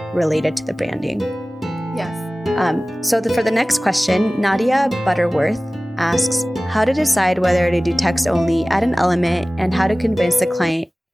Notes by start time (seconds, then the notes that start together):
Already playing: A2 C5
0.34 C4
0.78 D4
1.20 C4 B4
1.62 E3 A4
2.04 A3
2.46 B2 G#4
2.88 D4
3.29 E4 B4
3.70 D4
4.08 G#3 D5
4.52 B3
4.91 A2 C5
5.31 C4
5.73 D4
6.12 C4 B4
6.55 F2 A4
6.99 A3 C4
7.44 E2 F4
7.90 C4
8.35 D4 E4
8.81 C4
9.26 E2
9.71 G#3 B3
10.17 B2 B4
10.63 D4